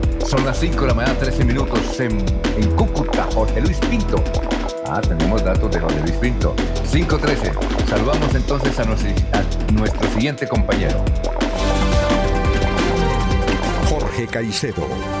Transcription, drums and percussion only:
0.03 kick, closed hi-hat, ride
0.12 closed hi-hat
0.20 closed hi-hat, ride, shaker
0.30 ride
0.38 snare, closed hi-hat, ride
0.47 snare, shaker
0.55 closed hi-hat, open hi-hat, shaker
0.64 closed hi-hat
0.72 snare, closed hi-hat, ride
0.89 kick, closed hi-hat, ride, shaker
0.98 ride
1.07 snare, closed hi-hat, ride
1.24 closed hi-hat, ride, shaker
1.33 snare, closed hi-hat
1.41 kick, closed hi-hat, ride
1.50 snare, closed hi-hat, shaker
1.58 kick, closed hi-hat, ride, shaker
1.67 snare
1.76 snare, closed hi-hat, ride
1.84 snare, shaker
1.93 closed hi-hat, ride, shaker
2.02 closed hi-hat
2.10 closed hi-hat, ride
2.19 shaker
2.27 kick, closed hi-hat, ride, shaker
2.45 snare, closed hi-hat
2.54 ride
2.61 snare, closed hi-hat, ride, shaker
2.71 closed hi-hat
2.79 kick, closed hi-hat, ride
2.88 closed hi-hat
2.96 closed hi-hat, ride, shaker
3.05 ride
3.13 snare, closed hi-hat, ride
3.22 snare, shaker
3.30 closed hi-hat, open hi-hat, shaker
3.40 closed hi-hat
3.48 snare, closed hi-hat, ride
3.65 kick, closed hi-hat, ride, shaker
3.74 ride
3.82 snare, closed hi-hat, ride
4.00 closed hi-hat, ride, shaker
4.09 snare, closed hi-hat
4.17 kick, closed hi-hat, ride
4.26 snare, closed hi-hat, shaker
4.34 kick, closed hi-hat, ride, shaker
4.43 snare
4.51 snare, closed hi-hat, ride
4.60 snare, shaker
4.69 closed hi-hat, shaker
4.77 closed hi-hat
4.86 closed hi-hat, ride
4.95 shaker
5.03 kick, closed hi-hat, ride, shaker
5.20 snare, closed hi-hat, ride
5.38 snare, closed hi-hat, ride, shaker
5.46 closed hi-hat
5.55 kick, closed hi-hat, ride
5.64 closed hi-hat
5.72 closed hi-hat, ride, shaker
5.81 ride
5.89 snare, closed hi-hat, ride
5.98 snare, shaker
6.07 closed hi-hat, open hi-hat, shaker
6.15 closed hi-hat
6.24 snare, closed hi-hat, ride
6.41 kick, closed hi-hat, ride, shaker
6.50 ride
6.58 snare, closed hi-hat, ride
6.76 snare, closed hi-hat, ride, shaker
6.84 snare, closed hi-hat
6.93 kick, closed hi-hat, open hi-hat
7.02 snare, closed hi-hat, ride, shaker
7.10 kick, snare, closed hi-hat, shaker
7.19 snare, open hi-hat
7.27 snare, closed hi-hat, ride
7.36 snare, shaker
7.45 closed hi-hat, ride, shaker
7.53 closed hi-hat
7.62 snare, closed hi-hat, ride
7.70 snare, ride, shaker
7.78 kick, snare, closed hi-hat, ride, shaker
7.88 snare
7.96 snare, closed hi-hat, open hi-hat
8.05 shaker
8.14 snare, closed hi-hat, ride, shaker
8.22 snare, closed hi-hat, ride
8.31 kick, closed hi-hat, crash, ride
8.40 closed hi-hat, shaker
8.48 closed hi-hat, ride, shaker
8.57 ride
8.65 snare, closed hi-hat, ride
8.74 snare, shaker
8.83 closed hi-hat, open hi-hat, shaker
8.91 closed hi-hat
9.00 snare, closed hi-hat, ride
9.08 shaker
9.17 kick, closed hi-hat, ride, shaker
9.26 ride
9.34 snare, closed hi-hat, ride
9.43 shaker
9.52 closed hi-hat, ride, shaker
9.60 snare, closed hi-hat
9.68 kick, closed hi-hat, ride
9.77 snare, closed hi-hat, shaker
9.86 kick, closed hi-hat, ride, shaker
9.95 snare
10.03 snare, closed hi-hat, ride
10.12 snare, shaker
10.20 closed hi-hat, ride, shaker
10.29 closed hi-hat
10.38 closed hi-hat, ride
10.46 shaker
10.54 kick, closed hi-hat, ride, shaker
10.72 snare, closed hi-hat, ride
10.81 snare, ride, shaker
10.85 snare, ride
10.90 snare, closed hi-hat, ride, shaker
10.98 closed hi-hat
11.07 kick, closed hi-hat, ride
11.15 closed hi-hat, shaker
11.24 closed hi-hat, ride, shaker
11.32 ride
11.40 snare, closed hi-hat, ride
11.50 snare, shaker
11.58 closed hi-hat, open hi-hat, shaker
11.67 closed hi-hat
11.76 snare, closed hi-hat, ride
11.84 shaker
11.93 kick, closed hi-hat, ride, shaker
12.02 ride
12.10 snare, closed hi-hat, ride
12.19 shaker
12.27 closed hi-hat, ride, shaker
12.36 snare, closed hi-hat
12.44 kick, closed hi-hat, ride
12.53 snare, closed hi-hat, shaker
12.61 kick, closed hi-hat, ride, shaker
12.71 snare
12.79 snare, closed hi-hat, ride
12.88 snare, shaker
12.97 closed hi-hat, ride, shaker
13.05 closed hi-hat
13.13 closed hi-hat, ride
13.22 shaker
13.31 kick, closed hi-hat, ride, shaker
13.48 snare, closed hi-hat, ride
13.57 shaker
13.65 snare, closed hi-hat, ride, shaker
13.74 closed hi-hat
13.83 kick, closed hi-hat, ride
13.91 closed hi-hat, shaker
13.99 closed hi-hat, ride, shaker

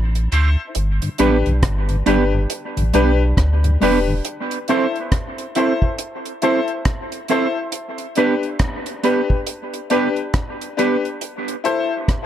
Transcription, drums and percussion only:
0.15 closed hi-hat
0.32 closed hi-hat
0.75 closed hi-hat
1.02 closed hi-hat
1.18 closed hi-hat
1.46 closed hi-hat
1.63 kick, cross-stick, closed hi-hat
1.89 closed hi-hat
2.06 closed hi-hat
2.50 closed hi-hat
2.77 closed hi-hat
2.94 closed hi-hat
3.37 kick, cross-stick, closed hi-hat
3.64 closed hi-hat
3.82 open hi-hat
4.25 closed hi-hat
4.51 closed hi-hat
4.68 closed hi-hat
4.96 closed hi-hat
5.12 kick, cross-stick, closed hi-hat
5.38 closed hi-hat
5.55 closed hi-hat
5.82 kick
5.99 closed hi-hat
6.25 closed hi-hat
6.42 closed hi-hat
6.68 closed hi-hat
6.85 kick, cross-stick, closed hi-hat
7.12 closed hi-hat
7.28 closed hi-hat
7.72 closed hi-hat
7.98 closed hi-hat
8.15 closed hi-hat
8.43 closed hi-hat
8.59 kick, cross-stick, closed hi-hat
8.86 closed hi-hat
9.04 closed hi-hat
9.30 kick
9.47 closed hi-hat
9.74 closed hi-hat
9.90 closed hi-hat
10.16 closed hi-hat
10.34 kick, cross-stick, closed hi-hat
10.61 closed hi-hat
10.79 closed hi-hat
11.05 closed hi-hat
11.21 closed hi-hat
11.48 closed hi-hat
11.65 closed hi-hat
12.08 kick, cross-stick, closed hi-hat

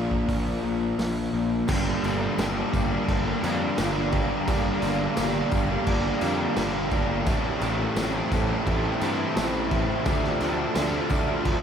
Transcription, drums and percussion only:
0.11 kick
0.29 kick, open hi-hat
0.99 snare, open hi-hat
1.68 kick, crash, tambourine
2.04 tambourine, crash
2.38 snare, tambourine, crash
2.74 kick, tambourine, crash
3.08 kick, tambourine, crash
3.44 tambourine, crash
3.78 snare, tambourine, crash
4.12 kick, tambourine, crash
4.48 kick, tambourine, crash
4.82 tambourine, crash
5.17 snare, tambourine, crash
5.51 kick, tambourine, crash
5.87 kick, tambourine, crash
6.21 tambourine, crash
6.56 snare, tambourine, crash
6.91 kick, tambourine, crash
7.26 kick, tambourine, crash
7.61 tambourine, crash
7.96 snare, tambourine, crash
8.31 kick, tambourine, crash
8.67 kick, tambourine, crash
9.01 tambourine, crash
9.37 snare, tambourine, crash
9.71 kick, tambourine, crash
10.06 kick, tambourine, crash
10.24 snare
10.40 snare, tambourine, crash
10.75 snare, tambourine, crash
11.09 kick, tambourine, crash
11.45 kick, tambourine, crash

